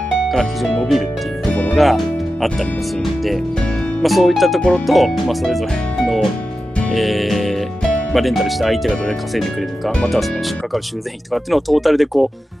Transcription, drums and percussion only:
0.11 snare soft
0.38 kick medium
0.38 snare soft
0.65 snare soft
0.92 snare medium
1.19 snare soft
1.45 kick medium
1.45 snare soft
1.72 snare soft
1.99 snare medium
2.25 snare soft
2.51 kick medium
2.51 snare soft
2.78 snare soft
3.04 snare medium
3.31 snare soft
3.45 snare soft
3.58 kick medium
3.58 snare soft
3.84 snare soft
4.11 snare medium
4.37 snare soft
4.64 kick medium
4.64 snare soft
4.91 snare soft
5.17 snare medium
5.44 snare soft
5.70 kick medium
5.70 snare soft
5.97 snare soft
6.10 snare soft
6.23 snare medium
6.50 snare soft
6.76 kick medium
6.76 snare soft
7.03 snare soft
7.30 snare medium
7.57 snare soft
7.70 snare soft
7.82 kick medium
7.82 snare soft
8.09 snare soft
8.22 snare soft
8.36 snare medium
8.62 snare soft
8.89 kick medium
8.89 snare soft
9.16 snare soft
9.42 snare medium
9.68 snare soft
9.94 kick medium
9.94 snare soft
10.21 snare soft
10.47 snare medium

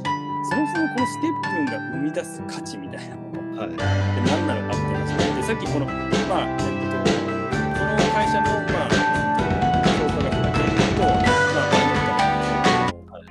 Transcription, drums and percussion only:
3.79 kick soft
3.79 crash medium
4.26 kick medium
4.26 snare loud
4.26 closed hi-hat medium
4.72 kick soft
4.72 closed hi-hat medium
5.08 snare soft
5.19 kick medium
5.19 snare loud
5.19 closed hi-hat medium
5.66 kick medium
5.66 closed hi-hat medium
6.12 kick medium
6.12 snare loud
6.12 closed hi-hat medium
6.59 kick medium
6.59 closed hi-hat medium
7.05 kick medium
7.05 snare loud
7.05 closed hi-hat medium
7.51 kick medium
7.51 closed hi-hat medium
7.51 shaker medium
7.74 kick medium
7.74 shaker loud
7.86 shaker soft
7.97 kick medium
7.97 snare loud
7.97 clap medium
7.97 closed hi-hat medium
7.97 shaker medium
8.21 kick medium
8.21 shaker loud
8.44 kick medium
8.44 closed hi-hat medium
8.44 shaker medium
8.68 kick loud
8.68 clap medium
8.79 shaker soft
8.91 kick medium
8.91 snare loud
8.91 clap loud
8.91 closed hi-hat medium
8.91 shaker medium
9.14 kick medium
9.14 shaker loud
9.37 kick loud
9.37 shaker medium
9.50 kick medium
9.62 kick loud
9.72 kick loud
9.72 shaker soft
9.83 kick loud
9.83 snare loud
9.83 clap medium
9.83 shaker medium
9.97 kick loud
10.07 kick loud
10.07 shaker loud
10.21 kick loud
10.31 kick loud
10.31 shaker medium
10.44 kick loud
10.54 kick loud
10.54 clap medium
10.54 shaker medium
10.67 kick loud
10.67 snare soft
10.78 kick loud
10.78 snare loud
10.78 clap medium
10.78 shaker medium
10.91 kick loud
10.97 kick loud
11.01 kick loud
11.01 shaker medium
11.08 kick loud
11.13 kick loud
11.13 shaker soft
11.20 kick loud
11.20 shaker medium
11.26 kick loud
11.26 crash loud
11.48 ride medium
11.48 shaker medium
11.60 snare soft
11.60 shaker soft
11.72 snare loud
11.72 clap medium
11.72 ride medium
11.72 shaker loud
11.95 kick loud
11.95 clap medium
11.95 ride medium
11.95 shaker medium
12.07 shaker soft
12.18 ride loud
12.18 shaker loud
12.41 snare soft
12.41 ride medium
12.41 shaker medium
12.64 snare loud
12.64 clap loud
12.64 ride loud
12.64 shaker loud
12.76 shaker soft
12.87 shaker medium

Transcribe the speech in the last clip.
そもそもこのステップンが生み出す価値みたいなもの、はい。で何なのかっていう話があって、うん。さっきこのまあえっとこの会社のまあえっと評価額だけでいくとまあ場合によってはユニコーンっても